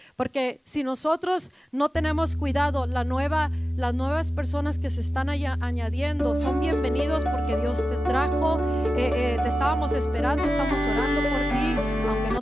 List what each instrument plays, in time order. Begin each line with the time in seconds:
1.94 analog synth bass E2
6.19 analog synth bass D2, felt piano D4
6.46 felt piano F#4
6.72 felt piano A4
6.99 felt piano D5
7.26 felt piano F#5
7.52 felt piano D5
7.78 felt piano A4
8.05 felt piano F#4
8.32 felt piano D4
8.58 felt piano F#4
8.85 felt piano A4
9.12 felt piano D5
9.38 felt piano F#5
9.64 felt piano F#5
9.91 felt piano A4
10.18 felt piano D4
10.38 cello F#4
10.44 analog synth bass G1, felt piano D4, cello E4
10.70 cello D4, felt piano G4
10.97 felt piano A4
11.24 felt piano D5
11.50 cello B3, felt piano G5
11.76 cello A3, felt piano D5
12.04 felt piano A4
12.30 cello B3, felt piano G4